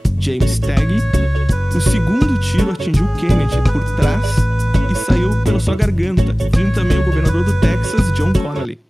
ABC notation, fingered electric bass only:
X:1
M:4/4
L:1/16
Q:"Swing 16ths" 1/4=83
K:F#m
V:1 name="Fingered electric bass" clef=bass
F,,, z A,,, G,,, A,,,2 C,,2 F,,,2 A,,, z F,,,2 z2 | G,,, z A,,, B,,, G,,,2 G,,,2 A,,,2 G,,, z A,,,3 z | F,,, z A,,, G,,, A,,,2 C,,2 F,,,2 A,,, z F,,,2 z2 |]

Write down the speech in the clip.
James Tagg. O segundo tiro atingiu Kennedy por trás e saiu pela sua garganta, ferindo também o governador do Texas, John Connally.